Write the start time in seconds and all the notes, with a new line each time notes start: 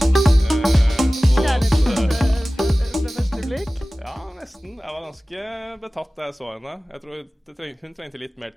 Already playing: impact
0.01 C2, closed hi-hat, open hi-hat
0.15 G4, tambourine
0.26 C2, kick, closed hi-hat, tambourine
0.39 tambourine
0.50 D#4, closed hi-hat, open hi-hat
0.64 C2, tambourine
0.74 kick, snare, closed hi-hat
0.88 snare, tambourine
0.99 C2 C4, closed hi-hat, open hi-hat
1.13 tambourine
1.23 kick, closed hi-hat, tambourine
1.37 C2 G4, tambourine, percussion blips
1.48 closed hi-hat, open hi-hat
1.61 kick, tambourine
1.72 C2 D#4, kick, snare, closed hi-hat, tambourine
1.86 mid tom, tambourine, percussion blips
1.96 C2, closed hi-hat, mid tom, open hi-hat
2.10 tambourine, percussion blips
2.21 C2 C4, kick, tambourine
2.35 tambourine
2.45 open hi-hat
2.59 C2 G4, tambourine
2.69 kick, tambourine
2.84 tambourine
2.94 C2 D#4, open hi-hat
3.08 tambourine
3.18 kick, mid tom, tambourine
3.32 C2, mid tom, tambourine
3.43 C4, open hi-hat
3.57 kick, tambourine
3.67 C2, kick, tambourine
3.81 G4, tambourine, percussion blips
3.92 C2, open hi-hat
4.06 tambourine
4.16 C2 D#4, kick, tambourine
4.30 tambourine
4.40 open hi-hat
4.54 C2, tambourine
4.65 C4, kick, tambourine
4.79 tambourine
4.89 C2, open hi-hat
5.03 G4, tambourine
5.13 kick, tambourine
5.27 C2, tambourine, percussion blips
5.38 C4, open hi-hat
5.51 C4, kick, tambourine
5.62 G1 C4, kick, tambourine
5.76 mid tom, tambourine, percussion blips
5.87 G1 D#4, mid tom, open hi-hat
6.01 tambourine, percussion blips